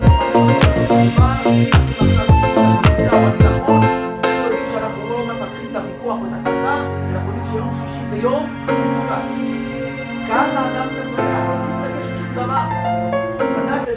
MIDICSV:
0, 0, Header, 1, 6, 480
1, 0, Start_track
1, 0, Key_signature, -5, "minor"
1, 0, Tempo, 555556
1, 60, Time_signature, 4, 2, 24, 8
1, 11966, End_track
2, 0, Start_track
2, 0, Title_t, "Flute"
2, 0, Program_c, 0, 73
2, 58, Note_on_c, 0, 82, 106
2, 260, Note_off_c, 0, 82, 0
2, 299, Note_on_c, 0, 82, 80
2, 500, Note_off_c, 0, 82, 0
2, 536, Note_on_c, 0, 75, 86
2, 739, Note_off_c, 0, 75, 0
2, 778, Note_on_c, 0, 77, 89
2, 879, Note_off_c, 0, 77, 0
2, 1975, Note_on_c, 0, 81, 107
2, 2178, Note_off_c, 0, 81, 0
2, 2217, Note_on_c, 0, 81, 78
2, 2419, Note_off_c, 0, 81, 0
2, 2455, Note_on_c, 0, 75, 86
2, 2658, Note_off_c, 0, 75, 0
2, 2696, Note_on_c, 0, 77, 82
2, 2798, Note_off_c, 0, 77, 0
2, 3178, Note_on_c, 0, 81, 89
2, 3380, Note_off_c, 0, 81, 0
2, 11966, End_track
3, 0, Start_track
3, 0, Title_t, "Grand piano"
3, 0, Program_c, 1, 0
3, 0, Note_on_c, 1, 61, 99
3, 0, Note_on_c, 1, 65, 96
3, 0, Note_on_c, 1, 70, 93
3, 0, Note_on_c, 1, 72, 115
3, 106, Note_off_c, 1, 61, 0
3, 107, Note_off_c, 1, 65, 0
3, 108, Note_off_c, 1, 70, 0
3, 108, Note_off_c, 1, 72, 0
3, 175, Note_on_c, 1, 61, 75
3, 176, Note_on_c, 1, 65, 70
3, 177, Note_on_c, 1, 70, 70
3, 179, Note_on_c, 1, 72, 91
3, 301, Note_off_c, 1, 61, 0
3, 302, Note_off_c, 1, 65, 0
3, 302, Note_off_c, 1, 70, 0
3, 303, Note_off_c, 1, 72, 0
3, 414, Note_on_c, 1, 61, 77
3, 415, Note_on_c, 1, 65, 72
3, 417, Note_on_c, 1, 70, 72
3, 419, Note_on_c, 1, 72, 83
3, 912, Note_off_c, 1, 61, 0
3, 913, Note_off_c, 1, 65, 0
3, 914, Note_off_c, 1, 70, 0
3, 915, Note_off_c, 1, 72, 0
3, 2096, Note_on_c, 1, 60, 79
3, 2096, Note_on_c, 1, 65, 70
3, 2098, Note_on_c, 1, 69, 69
3, 2100, Note_on_c, 1, 72, 86
3, 2345, Note_off_c, 1, 60, 0
3, 2346, Note_off_c, 1, 65, 0
3, 2347, Note_off_c, 1, 69, 0
3, 2347, Note_off_c, 1, 72, 0
3, 2578, Note_on_c, 1, 69, 53
3, 2582, Note_on_c, 1, 72, 57
3, 2641, Note_off_c, 1, 69, 0
3, 2643, Note_off_c, 1, 72, 0
3, 2698, Note_on_c, 1, 60, 82
3, 2699, Note_on_c, 1, 65, 78
3, 2699, Note_on_c, 1, 69, 76
3, 2702, Note_on_c, 1, 75, 94
3, 2823, Note_off_c, 1, 60, 0
3, 2823, Note_off_c, 1, 65, 0
3, 2823, Note_off_c, 1, 69, 0
3, 2825, Note_off_c, 1, 75, 0
3, 2937, Note_on_c, 1, 60, 93
3, 2939, Note_on_c, 1, 65, 87
3, 2941, Note_on_c, 1, 69, 83
3, 2942, Note_on_c, 1, 72, 100
3, 3062, Note_off_c, 1, 60, 0
3, 3063, Note_off_c, 1, 65, 0
3, 3064, Note_off_c, 1, 69, 0
3, 3065, Note_off_c, 1, 72, 0
3, 3175, Note_on_c, 1, 69, 50
3, 3180, Note_on_c, 1, 72, 55
3, 3239, Note_off_c, 1, 69, 0
3, 3241, Note_off_c, 1, 72, 0
3, 3297, Note_on_c, 1, 60, 83
3, 3299, Note_on_c, 1, 65, 77
3, 3300, Note_on_c, 1, 69, 76
3, 3302, Note_on_c, 1, 72, 93
3, 3484, Note_off_c, 1, 60, 0
3, 3485, Note_off_c, 1, 65, 0
3, 3485, Note_off_c, 1, 69, 0
3, 3486, Note_off_c, 1, 72, 0
3, 3657, Note_on_c, 1, 60, 107
3, 3659, Note_on_c, 1, 65, 100
3, 3661, Note_on_c, 1, 69, 99
3, 3661, Note_on_c, 1, 72, 116
3, 3844, Note_off_c, 1, 60, 0
3, 3845, Note_off_c, 1, 65, 0
3, 3846, Note_off_c, 1, 69, 0
3, 3846, Note_off_c, 1, 72, 0
3, 3893, Note_on_c, 1, 61, 73
3, 3896, Note_on_c, 1, 70, 65
3, 3902, Note_on_c, 1, 72, 80
3, 5542, Note_off_c, 1, 61, 0
3, 5544, Note_off_c, 1, 70, 0
3, 5547, Note_off_c, 1, 72, 0
3, 5575, Note_on_c, 1, 61, 75
3, 5580, Note_on_c, 1, 66, 69
3, 5584, Note_on_c, 1, 70, 83
3, 7463, Note_off_c, 1, 61, 0
3, 7465, Note_off_c, 1, 66, 0
3, 7467, Note_off_c, 1, 70, 0
3, 7497, Note_on_c, 1, 60, 72
3, 7502, Note_on_c, 1, 61, 70
3, 7506, Note_on_c, 1, 70, 80
3, 8909, Note_off_c, 1, 60, 0
3, 8912, Note_off_c, 1, 61, 0
3, 8914, Note_off_c, 1, 70, 0
3, 8938, Note_on_c, 1, 60, 55
3, 8941, Note_on_c, 1, 61, 47
3, 8941, Note_on_c, 1, 63, 59
3, 9645, Note_off_c, 1, 60, 0
3, 9655, Note_on_c, 1, 45, 72
3, 9658, Note_on_c, 1, 60, 67
3, 9660, Note_off_c, 1, 61, 0
3, 9660, Note_off_c, 1, 63, 0
3, 9660, Note_on_c, 1, 65, 68
3, 9663, Note_on_c, 1, 69, 79
3, 10858, Note_on_c, 1, 82, 65
3, 10970, Note_off_c, 1, 82, 0
3, 10980, Note_on_c, 1, 81, 64
3, 11091, Note_off_c, 1, 81, 0
3, 11099, Note_on_c, 1, 77, 64
3, 11322, Note_off_c, 1, 77, 0
3, 11340, Note_on_c, 1, 73, 69
3, 11542, Note_off_c, 1, 45, 0
3, 11544, Note_off_c, 1, 60, 0
3, 11545, Note_off_c, 1, 65, 0
3, 11547, Note_off_c, 1, 69, 0
3, 11563, Note_off_c, 1, 73, 0
3, 11571, Note_on_c, 1, 60, 72
3, 11577, Note_on_c, 1, 61, 67
3, 11581, Note_on_c, 1, 70, 81
3, 11966, Note_off_c, 1, 60, 0
3, 11966, Note_off_c, 1, 61, 0
3, 11966, Note_off_c, 1, 70, 0
3, 11966, End_track
4, 0, Start_track
4, 0, Title_t, "String machine"
4, 0, Program_c, 2, 50
4, 0, Note_on_c, 2, 49, 85
4, 0, Note_on_c, 2, 58, 77
4, 0, Note_on_c, 2, 72, 98
4, 1958, Note_off_c, 2, 58, 0
4, 1959, Note_off_c, 2, 49, 0
4, 1977, Note_on_c, 2, 57, 82
4, 1978, Note_on_c, 2, 53, 91
4, 3866, Note_off_c, 2, 72, 0
4, 3879, Note_off_c, 2, 57, 0
4, 3880, Note_off_c, 2, 53, 0
4, 3898, Note_on_c, 2, 58, 72
4, 3899, Note_on_c, 2, 49, 80
4, 3900, Note_on_c, 2, 72, 90
4, 5563, Note_off_c, 2, 72, 0
4, 5584, Note_on_c, 2, 42, 82
4, 7482, Note_off_c, 2, 42, 0
4, 7503, Note_on_c, 2, 72, 89
4, 9624, Note_off_c, 2, 58, 0
4, 9625, Note_off_c, 2, 49, 0
4, 9658, Note_on_c, 2, 45, 84
4, 9658, Note_on_c, 2, 53, 74
4, 11559, Note_off_c, 2, 45, 0
4, 11559, Note_off_c, 2, 53, 0
4, 11579, Note_on_c, 2, 49, 82
4, 11582, Note_on_c, 2, 58, 76
4, 11966, Note_off_c, 2, 49, 0
4, 11966, Note_off_c, 2, 58, 0
4, 11966, Note_off_c, 2, 72, 0
4, 11966, End_track
5, 0, Start_track
5, 0, Title_t, "FM bass"
5, 0, Program_c, 3, 39
5, 0, Note_on_c, 3, 34, 103
5, 131, Note_off_c, 3, 34, 0
5, 299, Note_on_c, 3, 46, 102
5, 455, Note_off_c, 3, 46, 0
5, 543, Note_on_c, 3, 34, 103
5, 620, Note_off_c, 3, 34, 0
5, 658, Note_on_c, 3, 34, 98
5, 736, Note_off_c, 3, 34, 0
5, 778, Note_on_c, 3, 46, 103
5, 934, Note_off_c, 3, 46, 0
5, 1018, Note_on_c, 3, 34, 101
5, 1174, Note_off_c, 3, 34, 0
5, 1257, Note_on_c, 3, 46, 102
5, 1414, Note_off_c, 3, 46, 0
5, 1501, Note_on_c, 3, 36, 95
5, 1656, Note_off_c, 3, 36, 0
5, 1737, Note_on_c, 3, 30, 98
5, 1894, Note_off_c, 3, 30, 0
5, 1980, Note_on_c, 3, 33, 105
5, 2136, Note_off_c, 3, 33, 0
5, 2217, Note_on_c, 3, 45, 108
5, 2374, Note_off_c, 3, 45, 0
5, 2463, Note_on_c, 3, 33, 101
5, 2540, Note_off_c, 3, 33, 0
5, 2578, Note_on_c, 3, 33, 107
5, 2657, Note_off_c, 3, 33, 0
5, 2697, Note_on_c, 3, 45, 104
5, 2854, Note_off_c, 3, 45, 0
5, 2939, Note_on_c, 3, 33, 106
5, 3095, Note_off_c, 3, 33, 0
5, 3179, Note_on_c, 3, 45, 100
5, 3335, Note_off_c, 3, 45, 0
5, 11966, End_track
6, 0, Start_track
6, 0, Title_t, "Drums"
6, 59, Note_on_c, 9, 36, 116
6, 59, Note_on_c, 9, 82, 67
6, 146, Note_off_c, 9, 36, 0
6, 146, Note_off_c, 9, 82, 0
6, 179, Note_on_c, 9, 42, 49
6, 179, Note_on_c, 9, 82, 50
6, 265, Note_off_c, 9, 42, 0
6, 265, Note_off_c, 9, 82, 0
6, 300, Note_on_c, 9, 46, 87
6, 300, Note_on_c, 9, 82, 59
6, 387, Note_off_c, 9, 46, 0
6, 387, Note_off_c, 9, 82, 0
6, 419, Note_on_c, 9, 42, 79
6, 419, Note_on_c, 9, 82, 80
6, 506, Note_off_c, 9, 42, 0
6, 506, Note_off_c, 9, 82, 0
6, 537, Note_on_c, 9, 82, 87
6, 540, Note_on_c, 9, 39, 117
6, 542, Note_on_c, 9, 36, 106
6, 623, Note_off_c, 9, 82, 0
6, 627, Note_off_c, 9, 39, 0
6, 628, Note_off_c, 9, 36, 0
6, 662, Note_on_c, 9, 42, 61
6, 662, Note_on_c, 9, 82, 63
6, 748, Note_off_c, 9, 42, 0
6, 748, Note_off_c, 9, 82, 0
6, 781, Note_on_c, 9, 46, 72
6, 781, Note_on_c, 9, 82, 55
6, 867, Note_off_c, 9, 46, 0
6, 867, Note_off_c, 9, 82, 0
6, 899, Note_on_c, 9, 42, 76
6, 899, Note_on_c, 9, 82, 79
6, 985, Note_off_c, 9, 42, 0
6, 985, Note_off_c, 9, 82, 0
6, 1017, Note_on_c, 9, 82, 77
6, 1018, Note_on_c, 9, 36, 113
6, 1103, Note_off_c, 9, 82, 0
6, 1105, Note_off_c, 9, 36, 0
6, 1140, Note_on_c, 9, 42, 58
6, 1140, Note_on_c, 9, 82, 57
6, 1226, Note_off_c, 9, 42, 0
6, 1226, Note_off_c, 9, 82, 0
6, 1257, Note_on_c, 9, 46, 77
6, 1257, Note_on_c, 9, 82, 57
6, 1344, Note_off_c, 9, 46, 0
6, 1344, Note_off_c, 9, 82, 0
6, 1379, Note_on_c, 9, 42, 71
6, 1379, Note_on_c, 9, 82, 66
6, 1466, Note_off_c, 9, 42, 0
6, 1466, Note_off_c, 9, 82, 0
6, 1499, Note_on_c, 9, 39, 109
6, 1499, Note_on_c, 9, 82, 80
6, 1501, Note_on_c, 9, 36, 118
6, 1585, Note_off_c, 9, 39, 0
6, 1586, Note_off_c, 9, 82, 0
6, 1587, Note_off_c, 9, 36, 0
6, 1618, Note_on_c, 9, 42, 60
6, 1618, Note_on_c, 9, 82, 60
6, 1705, Note_off_c, 9, 42, 0
6, 1705, Note_off_c, 9, 82, 0
6, 1741, Note_on_c, 9, 46, 89
6, 1741, Note_on_c, 9, 82, 66
6, 1828, Note_off_c, 9, 46, 0
6, 1828, Note_off_c, 9, 82, 0
6, 1862, Note_on_c, 9, 42, 75
6, 1862, Note_on_c, 9, 82, 77
6, 1948, Note_off_c, 9, 42, 0
6, 1948, Note_off_c, 9, 82, 0
6, 1979, Note_on_c, 9, 82, 65
6, 1980, Note_on_c, 9, 36, 116
6, 2066, Note_off_c, 9, 36, 0
6, 2066, Note_off_c, 9, 82, 0
6, 2101, Note_on_c, 9, 42, 52
6, 2101, Note_on_c, 9, 82, 54
6, 2187, Note_off_c, 9, 42, 0
6, 2187, Note_off_c, 9, 82, 0
6, 2221, Note_on_c, 9, 46, 85
6, 2221, Note_on_c, 9, 82, 61
6, 2307, Note_off_c, 9, 46, 0
6, 2307, Note_off_c, 9, 82, 0
6, 2341, Note_on_c, 9, 42, 79
6, 2341, Note_on_c, 9, 82, 78
6, 2427, Note_off_c, 9, 42, 0
6, 2427, Note_off_c, 9, 82, 0
6, 2457, Note_on_c, 9, 82, 90
6, 2461, Note_on_c, 9, 39, 114
6, 2463, Note_on_c, 9, 36, 107
6, 2544, Note_off_c, 9, 82, 0
6, 2547, Note_off_c, 9, 39, 0
6, 2549, Note_off_c, 9, 36, 0
6, 2583, Note_on_c, 9, 42, 63
6, 2583, Note_on_c, 9, 82, 62
6, 2669, Note_off_c, 9, 42, 0
6, 2669, Note_off_c, 9, 82, 0
6, 2701, Note_on_c, 9, 46, 74
6, 2701, Note_on_c, 9, 82, 54
6, 2787, Note_off_c, 9, 46, 0
6, 2787, Note_off_c, 9, 82, 0
6, 2820, Note_on_c, 9, 42, 74
6, 2820, Note_on_c, 9, 82, 77
6, 2907, Note_off_c, 9, 42, 0
6, 2907, Note_off_c, 9, 82, 0
6, 2938, Note_on_c, 9, 82, 77
6, 2939, Note_on_c, 9, 36, 115
6, 3024, Note_off_c, 9, 82, 0
6, 3025, Note_off_c, 9, 36, 0
6, 3060, Note_on_c, 9, 42, 54
6, 3060, Note_on_c, 9, 82, 57
6, 3147, Note_off_c, 9, 42, 0
6, 3147, Note_off_c, 9, 82, 0
6, 3180, Note_on_c, 9, 46, 78
6, 3180, Note_on_c, 9, 82, 56
6, 3267, Note_off_c, 9, 46, 0
6, 3267, Note_off_c, 9, 82, 0
6, 3302, Note_on_c, 9, 42, 69
6, 3302, Note_on_c, 9, 82, 67
6, 3389, Note_off_c, 9, 42, 0
6, 3389, Note_off_c, 9, 82, 0
6, 11966, End_track
0, 0, End_of_file